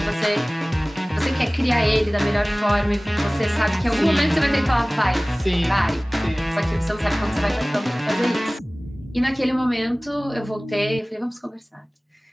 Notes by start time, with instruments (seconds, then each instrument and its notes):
0.00 overdriven electric guitar E3
0.12 overdriven electric guitar E3, ride
0.23 clap, ride
0.36 overdriven electric guitar B2, snare
0.48 overdriven electric guitar E3, ride
0.61 snare
0.72 808-style bass D#2, overdriven electric guitar D#3, kick, ride
0.86 snare
0.97 overdriven electric guitar F#3, snare, ride
1.10 808-style bass D#2, overdriven electric guitar D#3
1.22 snare, clap, ride
1.35 overdriven electric guitar D#3
1.46 808-style bass D#2, ride
1.60 snare
1.71 overdriven electric guitar D#3, ride
1.84 overdriven electric guitar C#3, kick
1.96 808-style bass D#2, snare, ride
2.20 overdriven electric guitar C#3, snare, clap, ride
2.33 kick
2.44 808-style bass D#1, overdriven electric guitar G#3, ride
2.58 ride
2.69 kick, ride
2.83 kick
2.94 ride
3.07 808-style bass D#2, overdriven electric guitar G#3
3.18 overdriven electric guitar C#3, snare, clap, ride
3.32 snare
3.43 808-style bass D#2, overdriven electric guitar G#3, ride
3.56 overdriven electric guitar D#4, snare
3.67 overdriven electric guitar F#3, ride
3.81 kick
3.92 overdriven electric guitar G#3, snare, open hi-hat
4.05 808-style bass D#2, overdriven electric guitar G#3, ride
4.17 clap, ride
4.30 overdriven electric guitar D#3, snare
4.41 808-style bass A#1, overdriven electric guitar G#3, ride
4.54 808-style bass D#2, snare
4.66 808-style bass B1, overdriven electric guitar B2, kick, ride
4.79 snare
4.90 overdriven electric guitar D3, snare, ride
5.04 808-style bass B1, overdriven electric guitar B2
5.15 snare, clap, ride
5.28 overdriven electric guitar B2
5.40 808-style bass B1, ride
5.53 snare
5.64 overdriven electric guitar B2, ride
5.77 overdriven electric guitar A2, kick
5.89 808-style bass B1, snare, ride
6.13 overdriven electric guitar A2, snare, clap, ride
6.27 kick
6.38 808-style bass F#1, overdriven electric guitar E3, ride
6.51 ride
6.63 kick, ride
6.76 kick
6.87 ride
7.00 808-style bass B1, overdriven electric guitar E3
7.12 overdriven electric guitar A2, snare, clap, ride
7.25 snare
7.36 808-style bass B1, overdriven electric guitar E3, snare, ride
7.49 overdriven electric guitar B3, snare, ride
7.61 overdriven electric guitar D3, snare, ride
7.74 snare, ride
7.86 overdriven electric guitar B2, snare, ride
7.99 overdriven electric guitar D3, ride
8.10 overdriven electric guitar F#3, snare, clap, ride
8.23 overdriven electric guitar F#3, snare, ride
8.34 overdriven electric guitar A3, snare, ride
8.48 snare, ride
8.59 analog synth pad C#3 A#3 D#4 F#4, impact
8.84 tambourine
9.33 tambourine
9.47 tambourine
9.58 tambourine
9.82 tambourine
9.96 tambourine
10.07 tambourine
10.31 tambourine
10.45 tambourine
10.56 tambourine
10.81 tambourine
10.94 tambourine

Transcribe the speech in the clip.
Você, você quer criar ele da melhor forma e você sabe que em algum Sim. momento você vai ter que falar, vai, Sim. vai. Sim. Só que você não sabe quando você vai estar pronto para fazer isso. E naquele momento eu voltei e falei, vamos conversar.